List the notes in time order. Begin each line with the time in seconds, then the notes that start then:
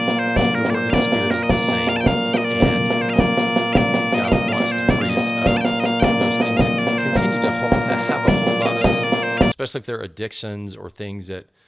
Already playing: A#2 A#3
0.00 D5
0.08 snare
0.19 C5
0.27 snare
0.36 D5, concert bass drum, snare
0.55 A#4
0.65 snare
0.70 D5
0.74 C5
0.90 D5 F5, concert bass drum, snare
1.12 snare
1.21 snare
1.31 A#4, snare
1.43 D#5
1.49 D5, concert bass drum, snare
1.69 snare
1.87 F5, snare
1.96 A5, snare
2.00 G5
2.06 F5, concert bass drum, snare
2.25 snare
2.34 D#5 G5, snare
2.44 D5
2.53 snare
2.62 concert bass drum, snare
2.90 snare
3.01 C5
3.09 D#5 F5
3.18 D5, concert bass drum, snare
3.37 snare
3.47 snare
3.56 snare
3.73 F5, concert bass drum, snare
3.77 D5
3.94 snare
4.12 D#5, snare
4.22 G5, snare
4.28 F5, concert bass drum, snare
4.32 D#5
4.48 F5, snare
4.52 D5
4.60 snare
4.72 C5
4.79 snare
4.89 D5, concert bass drum, snare
5.01 F5
5.09 D#5
5.17 snare
5.46 F5, concert bass drum, snare
5.57 G5 A5
5.65 F5, snare
5.74 snare
5.80 D#5
5.84 F5, snare
6.00 D5 G5, concert bass drum, snare
6.21 snare
6.31 snare
6.40 D#5, snare
6.50 snare
6.57 D#5 F5, concert bass drum, snare
6.78 D5, snare
6.87 snare
6.98 C5
7.06 snare
7.15 A#4, concert bass drum, snare
7.34 snare
7.44 snare
7.72 concert bass drum, snare
7.91 snare
8.00 snare
8.09 snare
8.28 D5, concert bass drum, snare
8.47 snare
8.62 D#5 F5, snare
8.75 snare
8.81 D#5 F5, concert bass drum, snare
9.03 D5, snare
9.12 snare
9.23 C5
9.31 snare
9.37 F5, concert bass drum, snare
9.42 D5